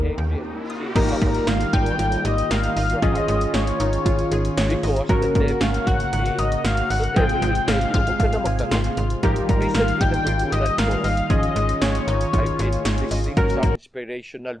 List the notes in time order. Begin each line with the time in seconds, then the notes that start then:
Already playing: D#2 A#3 D#4 G4 A#4, riser
0.18 D#2 G5
0.70 D#6
0.95 G#1 D#3 F3 G3 A#3 D#4 F4 G4 A#4, kick, closed hi-hat, crash
1.09 closed hi-hat
1.21 G#1 G3 A#4, kick, closed hi-hat
1.34 closed hi-hat
1.47 G#1 A#3 F5, snare, closed hi-hat
1.61 closed hi-hat
1.73 G#1 D#4 G5, kick, closed hi-hat
1.86 closed hi-hat
1.99 G#1 F4, closed hi-hat
2.12 closed hi-hat
2.25 G#1 G4 D#5, closed hi-hat
2.38 closed hi-hat
2.51 G#1 A#4 F5, snare, closed hi-hat
2.63 closed hi-hat
2.77 G#1 D#5 F5, open hi-hat
2.90 closed hi-hat
3.02 G#1 D#3 F3 C#4 F4 G#4 D#5, kick, closed hi-hat
3.15 closed hi-hat
3.28 G#1 G#3, closed hi-hat
3.41 closed hi-hat
3.54 G#1 C#4 C#5, snare, closed hi-hat
3.67 closed hi-hat
3.80 G#1 D#4, closed hi-hat
3.93 closed hi-hat
4.06 G#1 F4, kick, closed hi-hat
4.19 closed hi-hat
4.32 G#1 G#4, closed hi-hat
4.45 closed hi-hat
4.58 G#1 C#5, snare, closed hi-hat
4.70 closed hi-hat
4.83 G#1 D#5, open hi-hat
4.96 closed hi-hat
5.09 G#1 C#3 F#3 A#3 C#4 F#4 A#4, kick, closed hi-hat
5.22 closed hi-hat
5.35 G#1 A#3 A#4, kick, closed hi-hat
5.48 closed hi-hat
5.61 G#1 C#4 F5, snare, closed hi-hat
5.74 closed hi-hat
5.87 G#1 F#4 F#5, kick, closed hi-hat
6.00 closed hi-hat
6.13 G#1 F#5, closed hi-hat
6.26 closed hi-hat
6.39 G#1 D#5 A#5, closed hi-hat
6.52 closed hi-hat
6.64 G#1 F5 C#6, snare, closed hi-hat
6.77 closed hi-hat
6.90 G#1 F#5 F#6, open hi-hat
7.03 closed hi-hat
7.16 G#1 C3 F3 G#3 C4 F4 G#4 G5, kick, closed hi-hat
7.29 closed hi-hat
7.42 G#1 G#3, closed hi-hat
7.55 closed hi-hat
7.68 G#1 C4 F5, snare, closed hi-hat
7.81 closed hi-hat
7.94 G#1 F4, kick, closed hi-hat
8.07 closed hi-hat
8.20 G#1 F5, kick, closed hi-hat
8.33 closed hi-hat
8.45 G#1 G#5, closed hi-hat
8.59 closed hi-hat
8.71 G#1 C6, snare, closed hi-hat
8.84 closed hi-hat
8.97 G#1 F6, closed hi-hat
9.10 closed hi-hat
9.23 G#1 D#3 F3 G3 A#3 D#4 G4 A#4, kick, closed hi-hat
9.36 closed hi-hat
9.49 G#1 G3 A#4, kick, closed hi-hat
9.62 closed hi-hat
9.75 G#1 A#3 F5, snare, closed hi-hat
9.88 closed hi-hat
10.01 G#1 D#4 G5, kick, closed hi-hat
10.14 closed hi-hat
10.27 G#1 F4, closed hi-hat
10.39 closed hi-hat
10.52 G#1 G4 D#5, closed hi-hat
10.66 closed hi-hat
10.78 G#1 A#4 F5, snare, closed hi-hat
10.91 closed hi-hat
11.04 G#1 D#5 F5, open hi-hat
11.17 closed hi-hat
11.30 G#1 D#3 F3 C#4 F4 G#4 D#5, kick, closed hi-hat
11.43 closed hi-hat
11.56 G#1 G#3, closed hi-hat
11.69 closed hi-hat
11.82 G#1 C#4 C#5, snare, closed hi-hat
11.95 closed hi-hat
12.08 G#1 D#4, closed hi-hat
12.21 closed hi-hat
12.33 G#1 F4, kick, closed hi-hat
12.46 closed hi-hat
12.59 G#1 G#4, closed hi-hat
12.73 closed hi-hat
12.85 G#1 C#5, snare, closed hi-hat
12.98 closed hi-hat
13.11 G#1 D#5, open hi-hat
13.24 closed hi-hat
13.37 G#1 C#3 F#3 A#3 C#4 F#4 A#4, kick, closed hi-hat
13.50 closed hi-hat
13.63 G#1 A#3 A#4, kick, closed hi-hat